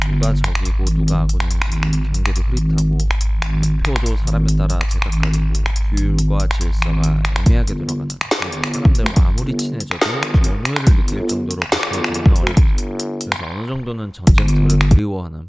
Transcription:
Already playing: G1
0.02 finger snap, closed hi-hat
0.23 closed hi-hat
0.44 finger snap, closed hi-hat
0.55 finger snap
0.65 G#1, closed hi-hat
0.87 closed hi-hat
1.08 closed hi-hat
1.29 closed hi-hat
1.40 finger snap
1.51 closed hi-hat
1.62 finger snap
1.72 closed hi-hat
1.83 finger snap
1.93 closed hi-hat
2.14 closed hi-hat
2.26 finger snap
2.36 closed hi-hat
2.57 closed hi-hat
2.78 closed hi-hat
3.00 closed hi-hat
3.11 finger snap
3.21 closed hi-hat
3.42 finger snap, closed hi-hat
3.63 closed hi-hat
3.85 finger snap, closed hi-hat
3.96 finger snap
4.06 closed hi-hat
4.27 closed hi-hat
4.48 closed hi-hat
4.70 closed hi-hat
4.81 finger snap
4.91 closed hi-hat
5.02 finger snap
5.12 closed hi-hat
5.23 finger snap
5.34 closed hi-hat
5.55 closed hi-hat
5.66 finger snap
5.76 closed hi-hat
5.97 closed hi-hat
6.18 closed hi-hat
6.40 closed hi-hat
6.51 finger snap
6.61 closed hi-hat
6.82 finger snap, closed hi-hat
7.04 closed hi-hat
7.25 finger snap, closed hi-hat
7.36 finger snap
7.46 G1, kick, closed hi-hat
7.67 closed hi-hat
7.89 closed hi-hat
8.10 closed hi-hat
8.21 finger snap
8.31 snare, closed hi-hat
8.42 finger snap
8.52 closed hi-hat
8.64 finger snap
8.74 closed hi-hat
8.85 G#1, kick
8.95 D2, closed hi-hat
9.06 finger snap
9.16 G1, kick, closed hi-hat
9.38 closed hi-hat
9.59 closed hi-hat
9.80 closed hi-hat
9.91 finger snap
10.01 snare, closed hi-hat
10.23 finger snap, closed hi-hat
10.34 G#1, kick
10.44 closed hi-hat
10.65 finger snap, closed hi-hat
10.76 finger snap
10.87 G1, kick, closed hi-hat
11.08 closed hi-hat
11.29 closed hi-hat
11.51 closed hi-hat
11.62 finger snap
11.72 snare, closed hi-hat
11.83 finger snap
11.93 closed hi-hat
12.04 finger snap
12.14 closed hi-hat
12.26 G#1, kick
12.36 D2, closed hi-hat
12.47 finger snap
12.57 G1, kick, closed hi-hat
12.78 closed hi-hat
13.00 closed hi-hat
13.21 closed hi-hat
13.32 finger snap
14.27 G1, kick, closed hi-hat
14.38 finger snap
14.48 closed hi-hat
14.70 closed hi-hat
14.81 finger snap
14.91 kick, closed hi-hat

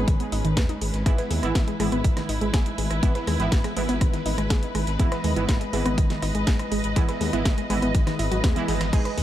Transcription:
Already playing: G#3 C#4 D#4 G#4 B4
0.08 G#1 D#3 D#4, kick, closed hi-hat
0.20 B3 B4, closed hi-hat
0.32 G#1 D#4 D#5, closed hi-hat, open hi-hat
0.45 G#1 D#3 D#4, closed hi-hat
0.57 D#2 B4 B5, kick, snare, closed hi-hat
0.69 D#4 D#5, closed hi-hat
0.81 G#1 G#3 G#4, closed hi-hat, open hi-hat
0.94 G#1, snare, closed hi-hat
1.06 G#1 E3 G#3 B3 E4 G#4 B4, kick, cross-stick, closed hi-hat
1.18 B4 B5, snare, closed hi-hat
1.31 D#2 G#3 G#4, closed hi-hat, open hi-hat
1.43 G#1 E3 B3 E4, cross-stick, closed hi-hat
1.55 G#1, kick, snare, closed hi-hat
1.68 G#3 G#4, closed hi-hat
1.80 G#1 E3 G#3 B3 E4 G#4, cross-stick, closed hi-hat, open hi-hat
1.92 G#1 B3 B4, closed hi-hat
2.04 G#1 D#3 D#4, kick, closed hi-hat
2.17 D#3 D#4, cross-stick, snare, closed hi-hat
2.29 G#1 D#4 D#5, closed hi-hat, open hi-hat
2.41 G#1 G#3 G#4, closed hi-hat
2.54 G#1 G#4 G#5, kick, cross-stick, snare, closed hi-hat
2.66 closed hi-hat
2.78 G#1 G#3 G#4, closed hi-hat, open hi-hat
2.91 G#1, cross-stick, closed hi-hat
3.03 G#1 E3 G#3 B3 E4 G#4, kick, closed hi-hat
3.15 B4 B5, snare, closed hi-hat
3.27 D#2 G#3 G#4, cross-stick, closed hi-hat, open hi-hat
3.40 G#1 E3 B3 E4, snare, closed hi-hat
3.52 G#1, kick, snare, closed hi-hat
3.64 G#3 G#4, cross-stick, closed hi-hat
3.77 G#1 E3 G#3 B3 E4 G#4, snare, open hi-hat
3.89 G#1 B3 B4, closed hi-hat
4.01 G#1 D#3 D#4, kick, cross-stick, closed hi-hat
4.13 D#3 D#4, snare, closed hi-hat
4.26 G#1 D#4 D#5, closed hi-hat, open hi-hat
4.38 G#1 G#3 G#4, cross-stick, closed hi-hat
4.50 G#1 G#4 G#5, kick, snare, closed hi-hat
4.63 closed hi-hat
4.75 G#1 G#3 G#4, cross-stick, closed hi-hat, open hi-hat
4.87 G#1, snare, closed hi-hat
4.99 G#1 E3 G#3 B3 E4 G#4 D#5, kick, closed hi-hat
5.12 B4 B5, cross-stick, snare, closed hi-hat
5.24 D#2 G#3 G#4, closed hi-hat, open hi-hat
5.36 G#1 E3 B3 E4, closed hi-hat
5.49 G#1, kick, cross-stick, snare, closed hi-hat
5.61 G#3 G#4, closed hi-hat
5.73 G#1 E3 G#3 B3 E4 G#4, closed hi-hat, open hi-hat
5.86 G#1 B3 B4, cross-stick, closed hi-hat
5.98 G#1 D#3 D#4, kick, closed hi-hat
6.10 D#3 D#4, snare, closed hi-hat
6.22 G#1 D#4 D#5, cross-stick, closed hi-hat, open hi-hat
6.35 G#1 G#3 G#4, closed hi-hat
6.47 G#1 G#4 G#5, kick, snare, closed hi-hat
6.59 cross-stick, closed hi-hat
6.72 G#1 G#3 G#4, closed hi-hat, open hi-hat
6.84 G#1, closed hi-hat
6.96 G#1 E3 G#3 B3 E4 G#4, kick, cross-stick, closed hi-hat
7.09 B4 B5, snare, closed hi-hat
7.21 D#2 G#3 G#4, closed hi-hat, open hi-hat
7.33 G#1 E3 B3 E4, cross-stick, closed hi-hat
7.45 G#1, kick, snare, closed hi-hat
7.58 G#3 G#4, closed hi-hat
7.70 G#1 E3 G#3 B3 E4 G#4, cross-stick, closed hi-hat, open hi-hat
7.82 G#1 B3 B4, closed hi-hat
7.95 G#1 D#3 D#4, kick, closed hi-hat, swell
8.07 D#3 D#4, cross-stick, snare, closed hi-hat
8.19 G#1 E4 E5, closed hi-hat, open hi-hat
8.31 G#1 F#3 F#4, closed hi-hat
8.44 D#2 B3 B4, kick, cross-stick, snare, closed hi-hat
8.56 E3 B3 E4, closed hi-hat
8.68 G#1 G#3 G#4, snare, closed hi-hat, open hi-hat
8.81 G#1, cross-stick, snare, closed hi-hat
8.93 G#1 G#3 D#4 G#4, kick, cross-stick, closed hi-hat, crash
9.05 B4 B5, snare, closed hi-hat
9.17 D#2 G#3 G#4, closed hi-hat, open hi-hat

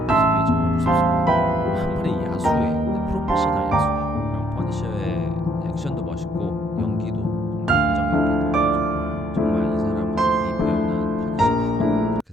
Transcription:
Already playing: B1 F#3 D#4 A#4 D#5 G#5 B5 D#6
0.09 A1 E5 A5 C6 E6
0.48 E2
0.86 G3 C5 F5 A5 C6
1.27 F3 B4 E5 G5 B5
1.65 G3
2.05 F3
2.44 D#2 A#4 D#5 G5 A#5
2.86 G3
3.28 D4 G4 C5 F5 A5 C6
3.71 D2 D5 G5 A#5 D6
4.15 A2
4.59 F3
5.03 E3
5.46 F3
5.90 E3
6.34 F3
6.78 A2
7.24 F3
7.68 D2 F5 F6
8.12 F3 A3 D4 E4
8.54 D5 D6
9.36 F3 A3 D4 E4
10.17 C5 C6
10.59 F3 A3 D4 E4
11.39 A#1 A#4 A#5
11.80 F3 A3 D4 E4

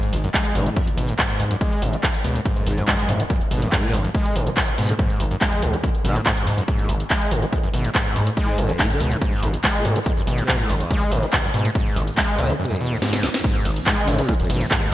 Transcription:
Already playing: G#2
0.03 closed hi-hat
0.13 G#1, open hi-hat
0.24 F#2, closed hi-hat
0.34 G#3, kick, clap, closed hi-hat
0.45 closed hi-hat
0.55 G#1 G#2, open hi-hat
0.66 G#3, closed hi-hat
0.76 F#2, kick, closed hi-hat
0.87 closed hi-hat
0.98 G#1 B2, open hi-hat
1.08 G#2, closed hi-hat
1.19 G#2, kick, clap, closed hi-hat
1.30 closed hi-hat
1.40 G#1 G#2, open hi-hat
1.51 F#2, closed hi-hat
1.61 G#3, kick, closed hi-hat
1.72 closed hi-hat
1.82 G#1 G#2, open hi-hat
1.93 G#3, closed hi-hat
2.03 F#2, kick, clap, closed hi-hat
2.14 closed hi-hat
2.24 C#2 B2, open hi-hat
2.35 G#2, closed hi-hat
2.45 G#2, kick, closed hi-hat
2.56 closed hi-hat
2.67 G#1, open hi-hat
2.78 F#2, closed hi-hat
2.88 G#3, kick, clap, closed hi-hat
2.99 closed hi-hat
3.09 G#2, open hi-hat
3.20 G#3, closed hi-hat
3.30 F#2, kick, closed hi-hat
3.41 closed hi-hat
3.51 G#1 B2, open hi-hat
3.62 G#2, closed hi-hat
3.72 G#2, kick, clap, closed hi-hat
3.83 closed hi-hat
3.93 G#1, open hi-hat
4.04 F#2, closed hi-hat
4.15 G#3, kick, closed hi-hat
4.26 closed hi-hat
4.36 G#1 G#2, open hi-hat
4.47 G#3, closed hi-hat
4.57 F#2, kick, clap, closed hi-hat
4.68 closed hi-hat
4.78 G#2 B2, open hi-hat
4.89 G#2, closed hi-hat
4.99 G#2, kick, closed hi-hat
5.10 closed hi-hat
5.20 G#1, open hi-hat
5.31 F#2, closed hi-hat
5.41 G#3, kick, clap, closed hi-hat
5.52 closed hi-hat
5.62 C#2 G#2, open hi-hat
5.73 G#3, closed hi-hat
5.83 F#2, kick, closed hi-hat
5.95 closed hi-hat
6.05 G#1 B2, open hi-hat
6.16 G#2, closed hi-hat
6.26 G#2, kick, clap, closed hi-hat
6.37 closed hi-hat
6.47 G#1 G#2, open hi-hat
6.58 F#2, closed hi-hat
6.68 G#2, kick, closed hi-hat, shaker
6.79 closed hi-hat
6.89 G#1, open hi-hat, shaker
7.00 closed hi-hat, shaker
7.10 G#3, kick, clap, closed hi-hat, shaker
7.21 closed hi-hat
7.31 G#1 G#2, open hi-hat, shaker
7.42 G#3, closed hi-hat, shaker
7.52 F#2, kick, closed hi-hat, shaker
7.63 F#2, closed hi-hat
7.74 G#1 B2, open hi-hat, shaker
7.85 G#2, closed hi-hat, shaker
7.95 G#2, kick, clap, closed hi-hat, shaker
8.06 closed hi-hat
8.16 G#1 G#2, open hi-hat, shaker
8.27 closed hi-hat, shaker
8.37 G#3, kick, closed hi-hat, shaker
8.48 closed hi-hat
8.58 G#1 G#2, open hi-hat, shaker
8.69 G#3, closed hi-hat, shaker
8.79 F#2, kick, clap, closed hi-hat, shaker
8.90 F#2, closed hi-hat
9.00 C#2 B2, open hi-hat, shaker
9.11 G#2, closed hi-hat, shaker
9.22 G#2, kick, closed hi-hat, shaker
9.33 closed hi-hat
9.43 G#1, open hi-hat, shaker
9.54 closed hi-hat, shaker
9.64 G#3, kick, clap, closed hi-hat, shaker
9.75 closed hi-hat
9.85 G#2, open hi-hat, shaker
9.96 G#3, closed hi-hat, shaker
10.06 F#2, kick, closed hi-hat, shaker
10.17 F#2, closed hi-hat
10.27 G#1 B2, open hi-hat, shaker
10.38 G#2, closed hi-hat, shaker
10.48 G#2, kick, clap, closed hi-hat, shaker
10.59 closed hi-hat
10.69 G#1, open hi-hat, shaker
10.80 closed hi-hat, shaker
10.91 G#3, kick, closed hi-hat, shaker
11.02 closed hi-hat
11.12 G#1 G#2, open hi-hat, shaker
11.23 G#3, closed hi-hat, shaker
11.33 F#2, kick, clap, closed hi-hat, shaker
11.44 F#2, closed hi-hat
11.54 G#2 B2, open hi-hat, shaker
11.65 G#2, closed hi-hat, shaker
11.75 G#2, kick, closed hi-hat, shaker
11.86 closed hi-hat
11.96 G#1, open hi-hat, shaker
12.07 closed hi-hat, shaker
12.17 G#3, kick, clap, closed hi-hat, shaker
12.29 closed hi-hat
12.39 C#2 G#2, open hi-hat, shaker
12.49 G#3, closed hi-hat, shaker
12.60 F#2
12.71 F#2
12.81 B2
12.92 G#2
13.02 G#2, snare
13.13 snare
13.23 G#1, snare
13.34 snare
13.44 G#2, kick, closed hi-hat, ride, shaker
13.55 closed hi-hat
13.65 G#1, open hi-hat, ride, shaker
13.76 closed hi-hat, shaker
13.86 G#3, kick, clap, closed hi-hat, ride, shaker
13.98 closed hi-hat, shaker
14.07 G#1 G#2, open hi-hat, ride, shaker
14.18 G#3, closed hi-hat, shaker
14.29 F#2, kick, closed hi-hat, ride, shaker
14.40 F#2, closed hi-hat, shaker
14.50 G#1 B2, open hi-hat, ride, shaker
14.61 G#2, closed hi-hat, shaker
14.71 G#2, kick, clap, closed hi-hat, ride, shaker
14.82 closed hi-hat, shaker

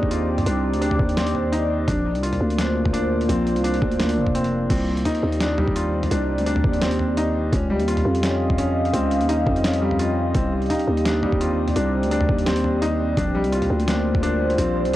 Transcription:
Already playing: D#2 C4 D4 D#4 G4 D5
0.03 kick
0.11 F4, closed hi-hat
0.38 mid tom, open hi-hat
0.46 C2 D4, closed hi-hat
0.73 D2, closed hi-hat
0.81 D4, closed hi-hat
0.91 mid tom
0.99 D#2, kick
1.09 closed hi-hat
1.17 C4, snare, closed hi-hat
1.27 open hi-hat
1.35 mid tom
1.52 D#4, closed hi-hat
1.88 A#1 A#3 D4 F4 C5, kick, closed hi-hat, mid tom
2.15 C2, closed hi-hat
2.23 F4, closed hi-hat
2.33 mid tom, open hi-hat
2.41 D2
2.50 closed hi-hat
2.58 D4, snare, closed hi-hat
2.85 kick, mid tom
2.93 D4, closed hi-hat
3.21 open hi-hat
3.29 A#1 C4, closed hi-hat, mid tom
3.47 closed hi-hat
3.56 C2, closed hi-hat
3.64 D4, closed hi-hat
3.74 open hi-hat
3.82 D2, kick, mid tom
3.92 closed hi-hat
3.99 D4, snare, closed hi-hat
4.09 open hi-hat
4.17 F1
4.27 kick, mid tom
4.35 C4, closed hi-hat
4.44 open hi-hat
4.70 C2 G3 C4 G4 D5, kick, closed hi-hat, crash
4.97 closed hi-hat
5.05 D#4, closed hi-hat, mid tom
5.15 open hi-hat
5.23 D#2
5.32 closed hi-hat
5.40 D4, snare, closed hi-hat
5.58 G3, mid tom
5.68 kick
5.76 F4, closed hi-hat
6.03 mid tom, open hi-hat
6.11 C2 D4, closed hi-hat
6.38 D2, closed hi-hat
6.46 D4, closed hi-hat
6.56 mid tom
6.64 D#2, kick
6.73 closed hi-hat
6.82 C4, snare, closed hi-hat
6.91 open hi-hat
6.99 mid tom
7.17 D#4, closed hi-hat
7.52 C#2 C#4 D#5 F5, kick, closed hi-hat, mid tom
7.70 G3
7.79 D#2, closed hi-hat
7.88 F4, closed hi-hat
7.97 mid tom, open hi-hat
8.05 F2
8.15 closed hi-hat
8.23 C#4, snare, closed hi-hat
8.50 kick, mid tom
8.58 C#4, closed hi-hat
8.85 open hi-hat
8.93 C#2 C4, closed hi-hat, mid tom
9.11 closed hi-hat
9.21 D#2, closed hi-hat
9.29 D#4, closed hi-hat
9.46 F2, kick, mid tom
9.56 closed hi-hat
9.64 C#4, snare, closed hi-hat
9.73 open hi-hat
9.82 G3
9.91 mid tom
9.99 F4, closed hi-hat
10.34 C2 C4 G4 D5, kick, closed hi-hat
10.62 closed hi-hat
10.66 D#4, closed hi-hat
10.70 closed hi-hat, mid tom
10.75 closed hi-hat
10.79 open hi-hat
10.88 D#2
10.97 closed hi-hat
11.05 D4, snare, closed hi-hat
11.23 G3, mid tom
11.32 kick
11.41 F4, closed hi-hat
11.68 mid tom, open hi-hat
11.76 C2 D4, closed hi-hat
12.03 D2, closed hi-hat
12.11 D4, closed hi-hat
12.21 mid tom
12.29 D#2, kick
12.38 closed hi-hat
12.46 C4, snare, closed hi-hat
12.56 open hi-hat
12.64 mid tom
12.82 D#4, closed hi-hat
13.17 A#1 A#3 D4 F4 C5, kick, closed hi-hat, mid tom
13.35 G3
13.44 C2, closed hi-hat
13.52 F4, closed hi-hat
13.62 mid tom, open hi-hat
13.70 D2
13.80 closed hi-hat
13.88 D4, snare, closed hi-hat
14.15 kick, mid tom
14.23 D4, closed hi-hat
14.50 open hi-hat
14.58 A#1 C4, closed hi-hat, mid tom
14.85 C2, closed hi-hat

